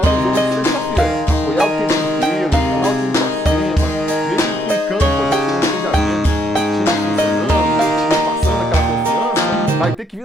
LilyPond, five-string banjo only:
\new Staff \with { instrumentName = "Five-string banjo" } { \time 4/4 \key aes \lydian \tempo 4 = 96 ees''8 ees''4 f''4 aes''4 g''8 | f''4. ees''2 ees''8 | des''8 g''4 g''4 g''8 f''8 ees''8 | ees''8 f''8 ees''4 r2 | }